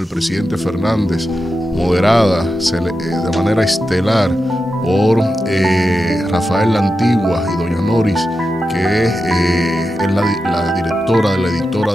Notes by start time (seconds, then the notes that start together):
0.14 E2 E3 G4 F#5 B5 B6
0.37 B3
0.60 E4
0.83 B3 A5 A6
1.06 E3 B5 B6
1.29 B3 G5 G6
1.52 E4 F#5 F#6
1.75 G3
1.98 E3 E5 B5 B6
2.21 B3
2.44 E4
2.66 B3 A5 A6
2.89 E3 B5 B6
3.12 B3 G5 G6
3.35 E4 G5 G6
3.58 G3 E5 E6
3.81 C3 G3 B4 B5 B6
4.04 B3
4.27 C4
4.50 B3 A5 A6
4.73 C3 B5 B6
4.95 B3 G5 G6
5.18 C4 E5 E6
5.41 G3
5.64 G2 A4 D5 A5 A6
5.87 A3
6.10 D4
6.33 A3 G5 G6
6.55 G2 A5 A6
6.78 A3 G5 G6
7.01 D4 G5 G6
7.24 G3 E5 E6
7.47 E2 E3 G4 F#5 B5 B6
7.70 B3
7.93 E4
8.15 B3 A5 A6
8.39 E3 B5 B6
8.62 B3 G5 G6
8.85 E4 F#5 F#6
9.08 G3
9.31 E3 B5 B6
9.54 B3
9.77 E4
9.99 B3 A5 A6
10.22 E3 B5 B6
10.45 B3 G5 G6
10.68 E4 G5 G6
10.91 G3 E5 E6
11.14 C3 G3 B4 E5 B5 B6
11.37 B3
11.59 C4
11.82 B3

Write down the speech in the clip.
el presidente Fernández, moderada eh, de manera estelar por Rafael La Antigua y Doña Noris, que es la directora de la editora